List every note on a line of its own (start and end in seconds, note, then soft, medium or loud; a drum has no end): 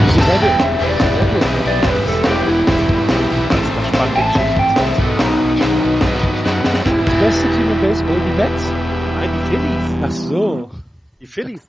0.00 0.17 B1 loud
0.00 0.18 B2 medium
0.00 0.18 D#3 medium
0.00 0.19 F#3 loud
0.00 0.19 B3 loud
0.00 0.19 D#4 loud
0.00 0.16 F#4 medium
0.00 0.16 B4 medium
0.00 0.16 F#5 loud
0.09 floor tom loud
0.18 0.34 E1 medium
0.18 0.60 E3 loud
0.18 0.61 G3 medium
0.18 0.61 B3 loud
0.18 0.62 E4 loud
0.18 0.57 G4 medium
0.18 0.57 B4 medium
0.18 0.58 E5 medium
0.18 0.40 A5 medium
0.18 kick loud
0.18 snare loud
0.18 crash loud
0.41 0.55 E1 medium
0.41 0.61 G5 medium
0.60 0.75 E1 medium
0.60 0.81 E3 medium
0.60 0.82 G3 medium
0.60 0.82 B3 medium
0.60 0.83 E4 medium
0.60 0.98 G4 medium
0.60 0.98 B4 medium
0.60 0.99 E5 medium
0.60 0.82 E5 medium
0.60 snare loud
0.60 open hi-hat medium
0.80 0.95 E1 medium
0.80 1.03 E3 medium
0.80 1.02 G3 medium
0.80 1.03 B3 medium
0.80 1.04 E4 medium
0.80 1.40 D5 medium
1.00 1.31 E1 medium
1.00 1.43 E3 medium
1.00 1.44 G3 medium
1.00 1.40 G4 medium
1.00 kick loud
1.00 snare loud
1.00 open hi-hat medium
1.04 1.45 B3 loud
1.04 1.46 E4 loud
1.04 1.41 B4 medium
1.04 1.41 F#5 medium
1.22 kick medium
1.40 1.58 B1 medium
1.40 1.81 G4 medium
1.40 1.63 B4 medium
1.40 snare loud
1.40 open hi-hat medium
1.44 1.64 E3 medium
1.44 1.64 G3 medium
1.44 1.64 B3 medium
1.44 1.66 E4 medium
1.44 1.82 B4 medium
1.44 1.82 D#5 medium
1.64 1.79 B1 medium
1.64 1.85 E3 medium
1.64 1.84 G3 medium
1.64 1.86 B3 medium
1.64 1.87 E4 medium
1.64 1.86 D5 medium
1.83 1.99 E1 medium
1.83 2.27 E3 medium
1.83 2.27 G3 medium
1.83 2.22 G4 medium
1.83 2.23 B4 medium
1.83 2.23 E5 medium
1.83 kick loud
1.83 snare loud
1.83 open hi-hat medium
1.87 2.28 B3 loud
1.87 2.29 E4 loud
1.87 2.06 B4 medium
2.05 2.20 E1 medium
2.05 2.27 A4 medium
2.24 2.41 E1 medium
2.24 2.47 E3 medium
2.24 2.64 G4 medium
2.24 2.63 B4 medium
2.24 2.64 F#5 medium
2.24 snare loud
2.24 open hi-hat medium
2.28 2.49 G3 medium
2.28 2.49 B3 medium
2.28 2.49 E4 medium
2.28 2.48 G4 medium
2.47 2.62 E1 medium
2.47 2.67 E3 medium
2.47 2.68 G3 medium
2.47 2.69 B3 medium
2.47 3.68 E4 medium
2.47 2.69 E4 medium
2.67 2.98 E1 medium
2.67 3.10 E3 medium
2.67 3.10 G3 loud
2.67 3.11 B3 loud
2.67 3.12 E4 loud
2.67 3.07 G4 medium
2.67 3.07 B4 medium
2.67 3.07 E5 medium
2.67 kick loud
2.67 snare loud
2.67 open hi-hat medium
2.89 kick medium
3.09 3.25 B1 medium
3.09 3.30 E3 medium
3.09 3.31 G3 medium
3.09 3.32 B3 loud
3.09 3.48 G4 medium
3.09 3.48 B4 medium
3.09 3.48 E5 medium
3.09 snare loud
3.09 open hi-hat medium
3.14 3.32 E4 medium
3.31 3.46 B1 medium
3.31 3.51 E3 medium
3.31 3.51 G3 medium
3.31 3.51 B3 medium
3.31 3.51 E4 medium
3.50 3.66 A1 medium
3.50 3.92 A2 medium
3.50 3.93 E3 loud
3.50 3.93 A3 medium
3.50 3.89 A4 medium
3.50 3.89 C5 medium
3.50 3.90 E5 medium
3.50 kick loud
3.50 snare loud
3.50 open hi-hat medium
3.54 3.94 C4 loud
3.54 3.94 E4 loud
3.73 3.88 A1 medium
3.92 4.07 A1 medium
3.92 4.13 A2 medium
3.92 4.15 E3 medium
3.92 4.14 A3 medium
3.92 4.15 C4 medium
3.92 4.15 E4 medium
3.92 4.32 A4 medium
3.92 4.32 C5 medium
3.92 4.32 E5 loud
3.92 snare loud
3.92 open hi-hat soft
4.14 4.30 A1 medium
4.14 4.33 A2 medium
4.14 4.34 E3 medium
4.14 4.35 A3 medium
4.14 4.36 C4 medium
4.14 4.36 E4 medium
4.14 4.35 A5 loud
4.33 4.65 A1 medium
4.33 4.75 A2 medium
4.33 4.76 E3 medium
4.33 4.77 A3 medium
4.33 4.78 C4 loud
4.33 4.78 E4 loud
4.33 4.72 A4 medium
4.33 4.72 C5 medium
4.33 4.72 E5 medium
4.33 kick loud
4.33 snare loud
4.33 open hi-hat medium
4.38 4.57 E5 loud
4.57 4.78 G5 loud
4.57 kick medium
4.75 4.93 C2 medium
4.75 4.96 A2 medium
4.75 4.97 E3 medium
4.75 4.97 A3 medium
4.75 4.97 C4 medium
4.75 4.97 A4 medium
4.75 4.97 C5 medium
4.75 4.97 E5 medium
4.75 snare loud
4.75 open hi-hat medium
4.80 4.98 E4 medium
4.80 4.99 E5 medium
4.95 5.12 B1 medium
4.95 5.18 B2 loud
4.95 5.53 F#4 medium
4.95 5.53 B4 medium
4.95 5.53 D#5 medium
4.95 kick loud
4.99 5.19 D#3 loud
4.99 5.19 F#3 loud
4.99 5.20 B3 loud
4.99 5.21 D#4 loud
4.99 5.19 A4 medium
5.19 5.35 B1 medium
5.19 5.59 B2 medium
5.19 5.60 D#3 medium
5.19 5.59 F#3 medium
5.19 5.61 B3 loud
5.19 6.01 D#4 medium
5.19 5.62 D#4 medium
5.19 snare loud
5.19 open hi-hat medium
5.43 5.57 B1 medium
5.59 5.81 B2 medium
5.59 5.82 D#3 medium
5.59 5.81 F#3 medium
5.59 5.82 B3 medium
5.59 5.83 D#4 medium
5.59 5.98 F#4 medium
5.59 5.98 B4 medium
5.59 5.98 D#5 medium
5.59 snare loud
5.59 open hi-hat medium
5.63 5.77 B1 medium
5.82 5.98 B1 medium
5.82 6.03 B2 medium
5.82 6.03 D#3 medium
5.82 6.04 F#3 medium
5.82 6.05 B3 medium
5.82 6.05 D#4 medium
6.01 6.32 B1 medium
6.01 6.43 B2 medium
6.01 6.43 D#3 medium
6.01 6.40 F#4 medium
6.01 6.40 B4 medium
6.01 6.41 D#5 loud
6.01 kick loud
6.01 snare loud
6.01 open hi-hat soft
6.06 6.44 F#3 loud
6.06 6.44 B3 loud
6.06 6.45 D#4 loud
6.23 kick medium
6.44 6.60 F#2 medium
6.44 6.63 B2 medium
6.44 6.64 D#3 medium
6.44 6.64 F#3 medium
6.44 6.65 B3 medium
6.44 6.66 D#4 medium
6.44 6.83 F#4 medium
6.44 6.83 B4 medium
6.44 6.83 F#5 medium
6.44 snare medium
6.64 6.80 F#2 medium
6.64 6.84 B2 medium
6.64 6.84 D#3 medium
6.64 6.85 F#3 medium
6.64 6.85 B3 medium
6.64 6.86 D#4 medium
6.64 snare medium
6.74 snare medium
6.85 6.97 E1 medium
6.85 7.06 E3 loud
6.85 7.08 G3 loud
6.85 7.10 B3 loud
6.85 6.99 E4 medium
6.85 9.87 G4 medium
6.85 9.88 B4 medium
6.85 9.87 E5 medium
6.85 kick loud
6.85 snare medium
6.89 7.10 E4 medium
7.06 10.06 E1 medium
7.06 10.57 E3 medium
7.06 10.58 G3 medium
7.06 10.07 E4 loud
7.06 kick medium
7.06 crash medium
7.10 10.61 B3 medium
7.10 10.60 E4 loud